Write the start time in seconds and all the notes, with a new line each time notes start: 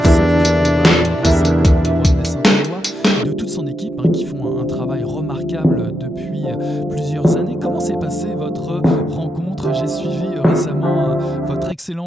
Already playing: D4
0.03 E2 D4 E4 G4 A#4 E5, kick, closed hi-hat, tambourine
0.45 closed hi-hat, tambourine
0.65 closed hi-hat, tambourine
0.85 snare, closed hi-hat, tambourine
1.05 closed hi-hat
1.23 E2 D4 E4 G4 A#4 E5, kick, closed hi-hat, tambourine
1.45 closed hi-hat, tambourine
1.65 kick, closed hi-hat, tambourine
1.85 closed hi-hat
2.05 kick, closed hi-hat, tambourine
2.25 closed hi-hat, tambourine
2.45 snare, closed hi-hat, tambourine
2.64 closed hi-hat
2.84 closed hi-hat, tambourine
3.05 snare, closed hi-hat, tambourine
3.23 D2 D3 F3 G3 C4 D4 F4 G4 C5 E5
4.04 snare
4.43 D4 F4 G4 C5 E5
5.64 snare
6.43 F2 G3 A3 D4 F4 A4 C5 F5
7.25 snare
7.63 D4 F4 A4 C5 F5
8.84 snare
9.25 D2 F3 G3 C4 E5
9.63 D4 F4 G4 C5 E5
10.44 snare
10.83 D4 F4 G4 C5 E5